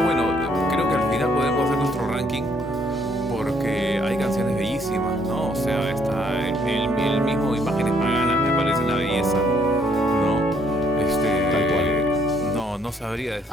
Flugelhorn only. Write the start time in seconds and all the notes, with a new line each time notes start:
Already playing: E4
0.47 D4
0.83 C#4
1.20 B3
1.56 A3
1.92 D4
3.38 C#4
4.82 F#4
5.17 C#4
6.24 D4
7.66 E4
9.08 B4
9.82 A4
10.55 F#4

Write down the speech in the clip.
Bueno, creo que al final podemos hacer nuestro ranking porque hay canciones bellísimas, ¿no? O sea, está el, el- el mismo Imágenes Paganas me parece una belleza, ¿no? Este, Tal cual. No, no sabría decir.